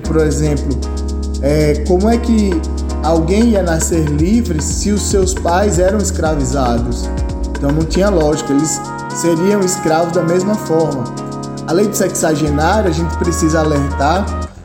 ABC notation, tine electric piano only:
X:1
M:4/4
L:1/16
Q:"Swing 16ths" 1/4=116
K:Dbmix
V:1 name="Tine electric piano"
z16 | z16 | z16 | z16 |
z16 | z8 z2 [DB] [Ec] [Fd] e2 z | z16 |]
V:2 name="Tine electric piano"
[A,CEF]2 z [A,CEA]2 z [A,CEA]6 z4 | [A,CEF]2 z [A,CEA]2 z [A,CEF] [A,CEF]6 z [G,B,DF]2- | [G,B,DF]2 z [G,B,DE]2 z [G,B,DF]6 z4 | [^F,^A,^C^D]2 z [F,A,C^F]2 z [F,A,CD] [F,A,C=F]6 z [^F,A,C^F]2 |
[D,A,CEF]4- [D,A,CEF] z [D,A,CEF]6 z2 [D,A,CEF]2 | [D,A,CEF]4- [D,A,CEF] z [D,A,CEA]3 z4 z [G,B,DF]2- | [G,B,DF]4 z2 [F,G,B,DA]6 z2 [G,B,DF]2 |]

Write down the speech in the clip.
por exemplo, é, como é que alguém ia nascer livre se os seus pais eram escravizados? Então não tinha lógica, eles seriam escravos da mesma forma. A lei do sexagenário, a gente precisa alertar